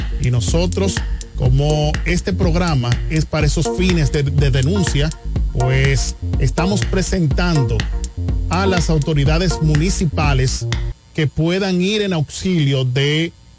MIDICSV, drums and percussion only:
0, 0, Header, 1, 2, 480
1, 0, Start_track
1, 0, Tempo, 487805
1, 1433, Time_signature, 4, 2, 24, 8
1, 10743, End_track
2, 0, Start_track
2, 0, Title_t, "Drums"
2, 233, Note_on_c, 9, 42, 89
2, 331, Note_off_c, 9, 42, 0
2, 472, Note_on_c, 9, 36, 116
2, 571, Note_off_c, 9, 36, 0
2, 713, Note_on_c, 9, 42, 92
2, 811, Note_off_c, 9, 42, 0
2, 953, Note_on_c, 9, 26, 92
2, 953, Note_on_c, 9, 36, 115
2, 1051, Note_off_c, 9, 26, 0
2, 1051, Note_off_c, 9, 36, 0
2, 1193, Note_on_c, 9, 42, 93
2, 1291, Note_off_c, 9, 42, 0
2, 1432, Note_on_c, 9, 36, 124
2, 1531, Note_off_c, 9, 36, 0
2, 1673, Note_on_c, 9, 42, 94
2, 1771, Note_off_c, 9, 42, 0
2, 1913, Note_on_c, 9, 26, 91
2, 1913, Note_on_c, 9, 36, 118
2, 2011, Note_off_c, 9, 26, 0
2, 2011, Note_off_c, 9, 36, 0
2, 2153, Note_on_c, 9, 42, 94
2, 2251, Note_off_c, 9, 42, 0
2, 2392, Note_on_c, 9, 36, 122
2, 2491, Note_off_c, 9, 36, 0
2, 2633, Note_on_c, 9, 42, 98
2, 2731, Note_off_c, 9, 42, 0
2, 2872, Note_on_c, 9, 36, 122
2, 2873, Note_on_c, 9, 26, 93
2, 2971, Note_off_c, 9, 26, 0
2, 2971, Note_off_c, 9, 36, 0
2, 3113, Note_on_c, 9, 42, 94
2, 3211, Note_off_c, 9, 42, 0
2, 3352, Note_on_c, 9, 36, 124
2, 3451, Note_off_c, 9, 36, 0
2, 3593, Note_on_c, 9, 42, 99
2, 3691, Note_off_c, 9, 42, 0
2, 3832, Note_on_c, 9, 36, 122
2, 3833, Note_on_c, 9, 26, 93
2, 3931, Note_off_c, 9, 26, 0
2, 3931, Note_off_c, 9, 36, 0
2, 4073, Note_on_c, 9, 42, 93
2, 4171, Note_off_c, 9, 42, 0
2, 4313, Note_on_c, 9, 36, 125
2, 4411, Note_off_c, 9, 36, 0
2, 4553, Note_on_c, 9, 42, 93
2, 4651, Note_off_c, 9, 42, 0
2, 4793, Note_on_c, 9, 26, 89
2, 4793, Note_on_c, 9, 36, 120
2, 4891, Note_off_c, 9, 26, 0
2, 4891, Note_off_c, 9, 36, 0
2, 5033, Note_on_c, 9, 42, 97
2, 5131, Note_off_c, 9, 42, 0
2, 5273, Note_on_c, 9, 36, 125
2, 5371, Note_off_c, 9, 36, 0
2, 5513, Note_on_c, 9, 42, 93
2, 5611, Note_off_c, 9, 42, 0
2, 5753, Note_on_c, 9, 26, 86
2, 5753, Note_on_c, 9, 36, 125
2, 5851, Note_off_c, 9, 26, 0
2, 5851, Note_off_c, 9, 36, 0
2, 5993, Note_on_c, 9, 42, 91
2, 6091, Note_off_c, 9, 42, 0
2, 6233, Note_on_c, 9, 36, 124
2, 6331, Note_off_c, 9, 36, 0
2, 6473, Note_on_c, 9, 42, 94
2, 6571, Note_off_c, 9, 42, 0
2, 6713, Note_on_c, 9, 26, 88
2, 6713, Note_on_c, 9, 36, 120
2, 6811, Note_off_c, 9, 26, 0
2, 6811, Note_off_c, 9, 36, 0
2, 6953, Note_on_c, 9, 42, 94
2, 7052, Note_off_c, 9, 42, 0
2, 7193, Note_on_c, 9, 36, 119
2, 7291, Note_off_c, 9, 36, 0
2, 7433, Note_on_c, 9, 42, 88
2, 7531, Note_off_c, 9, 42, 0
2, 7673, Note_on_c, 9, 26, 88
2, 7673, Note_on_c, 9, 36, 118
2, 7771, Note_off_c, 9, 26, 0
2, 7771, Note_off_c, 9, 36, 0
2, 7913, Note_on_c, 9, 42, 90
2, 8011, Note_off_c, 9, 42, 0
2, 8153, Note_on_c, 9, 36, 118
2, 8251, Note_off_c, 9, 36, 0
2, 8393, Note_on_c, 9, 42, 92
2, 8491, Note_off_c, 9, 42, 0
2, 8633, Note_on_c, 9, 26, 85
2, 8633, Note_on_c, 9, 36, 119
2, 8731, Note_off_c, 9, 26, 0
2, 8731, Note_off_c, 9, 36, 0
2, 8873, Note_on_c, 9, 42, 91
2, 8972, Note_off_c, 9, 42, 0
2, 9113, Note_on_c, 9, 36, 115
2, 9211, Note_off_c, 9, 36, 0
2, 9353, Note_on_c, 9, 42, 88
2, 9451, Note_off_c, 9, 42, 0
2, 9593, Note_on_c, 9, 26, 86
2, 9593, Note_on_c, 9, 36, 113
2, 9691, Note_off_c, 9, 26, 0
2, 9691, Note_off_c, 9, 36, 0
2, 9833, Note_on_c, 9, 42, 89
2, 9932, Note_off_c, 9, 42, 0
2, 10073, Note_on_c, 9, 36, 117
2, 10171, Note_off_c, 9, 36, 0
2, 10313, Note_on_c, 9, 42, 86
2, 10412, Note_off_c, 9, 42, 0
2, 10553, Note_on_c, 9, 26, 89
2, 10553, Note_on_c, 9, 36, 112
2, 10651, Note_off_c, 9, 26, 0
2, 10651, Note_off_c, 9, 36, 0
2, 10743, End_track
0, 0, End_of_file